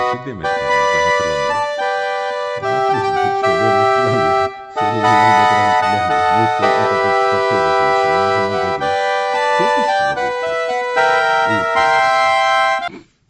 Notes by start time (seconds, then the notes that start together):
Already playing: F#4 B4 D#5
0.44 B4 D5 G5
0.69 D5 B5
1.50 D5 A5
1.78 B4 D5 G5
2.62 G4 E5
2.90 G5
2.94 A5
3.03 G5
3.16 F#5
3.42 G4 E5
4.76 A4 D#5 F#5
5.03 D#5 F#5 B5
5.82 D#5 F#5 A5
6.09 A4 D#5 F#5
6.62 G4 B4 E5
8.54 F#5
8.80 B4 D5 G5
9.34 D5 A5
9.88 G5
10.16 B4 F#5
10.43 E5
10.69 F#5
10.96 A#4 E5 G5
11.49 A#5
11.76 E5 G5 C6
12.81 F5